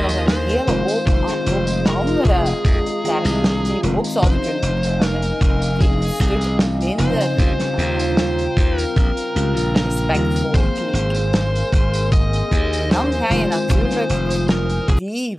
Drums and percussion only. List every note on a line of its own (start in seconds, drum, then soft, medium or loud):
0.09 closed hi-hat soft
0.09 tambourine medium
0.28 snare loud
0.28 closed hi-hat medium
0.28 tambourine soft
0.49 closed hi-hat medium
0.49 tambourine soft
0.68 closed hi-hat medium
0.88 closed hi-hat medium
0.88 tambourine medium
1.07 kick loud
1.07 closed hi-hat medium
1.07 tambourine soft
1.28 snare soft
1.28 closed hi-hat medium
1.28 tambourine soft
1.46 closed hi-hat loud
1.67 closed hi-hat medium
1.67 tambourine medium
1.86 snare loud
1.86 closed hi-hat medium
1.86 tambourine soft
2.07 closed hi-hat medium
2.07 tambourine soft
2.25 kick loud
2.25 closed hi-hat medium
2.46 closed hi-hat medium
2.46 tambourine medium
2.65 kick loud
2.65 closed hi-hat medium
2.65 tambourine soft
2.86 closed hi-hat medium
2.86 tambourine soft
3.05 closed hi-hat loud
3.25 closed hi-hat medium
3.25 tambourine medium
3.44 snare loud
3.44 closed hi-hat medium
3.44 tambourine soft
3.65 closed hi-hat medium
3.65 tambourine soft
3.83 closed hi-hat medium
4.04 closed hi-hat medium
4.04 tambourine medium
4.23 kick loud
4.23 closed hi-hat medium
4.23 tambourine soft
4.44 closed hi-hat medium
4.44 tambourine soft
4.62 closed hi-hat loud
4.83 closed hi-hat medium
4.83 tambourine medium
5.01 snare loud
5.01 closed hi-hat medium
5.01 tambourine soft
5.22 closed hi-hat medium
5.22 tambourine soft
5.41 kick loud
5.41 closed hi-hat loud
5.62 closed hi-hat medium
5.62 tambourine medium
5.81 kick loud
5.81 closed hi-hat medium
5.81 tambourine soft
6.02 closed hi-hat medium
6.02 tambourine soft
6.20 kick medium
6.20 closed hi-hat loud
6.41 closed hi-hat medium
6.41 tambourine medium
6.59 snare loud
6.59 closed hi-hat medium
6.59 tambourine soft
6.80 closed hi-hat medium
6.80 tambourine soft
6.98 closed hi-hat loud
7.20 closed hi-hat medium
7.20 tambourine medium
7.38 kick loud
7.38 closed hi-hat medium
7.38 tambourine soft
7.59 snare soft
7.59 closed hi-hat medium
7.59 tambourine soft
7.79 closed hi-hat medium
7.99 closed hi-hat medium
7.99 tambourine medium
8.17 snare loud
8.17 closed hi-hat medium
8.17 tambourine soft
8.38 closed hi-hat medium
8.38 tambourine soft
8.57 kick loud
8.57 closed hi-hat loud
8.78 closed hi-hat medium
8.78 tambourine medium
8.96 kick loud
8.96 closed hi-hat medium
8.96 tambourine soft
9.17 closed hi-hat medium
9.17 tambourine soft
9.36 closed hi-hat medium
9.57 closed hi-hat medium
9.57 tambourine medium
9.76 snare loud
9.76 closed hi-hat medium
9.76 tambourine soft
9.97 closed hi-hat medium
9.97 tambourine soft
10.15 closed hi-hat loud
10.36 closed hi-hat medium
10.36 tambourine medium
10.54 kick loud
10.54 closed hi-hat medium
10.54 tambourine soft
10.75 closed hi-hat soft
10.75 tambourine soft
10.95 closed hi-hat loud
11.14 closed hi-hat medium
11.14 tambourine medium
11.33 snare loud
11.33 closed hi-hat medium
11.33 tambourine soft
11.55 closed hi-hat soft
11.55 tambourine soft
11.73 kick loud
11.73 closed hi-hat loud
11.94 closed hi-hat medium
11.94 tambourine medium
12.12 kick loud
12.12 closed hi-hat medium
12.12 tambourine soft
12.33 closed hi-hat soft
12.33 tambourine soft
12.51 kick medium
12.51 closed hi-hat medium
12.73 closed hi-hat soft
12.73 tambourine medium
12.91 snare loud
12.91 closed hi-hat medium
12.91 tambourine soft
13.12 closed hi-hat medium
13.12 tambourine soft
13.31 closed hi-hat medium
13.52 closed hi-hat medium
13.52 tambourine medium
13.69 kick loud
13.69 closed hi-hat medium
13.69 tambourine soft
13.91 snare soft
13.91 closed hi-hat medium
13.91 tambourine soft
14.10 closed hi-hat medium
14.30 closed hi-hat medium
14.30 tambourine medium
14.48 snare loud
14.48 closed hi-hat medium
14.48 tambourine soft
14.69 closed hi-hat medium
14.69 tambourine soft
14.88 kick loud
14.88 closed hi-hat medium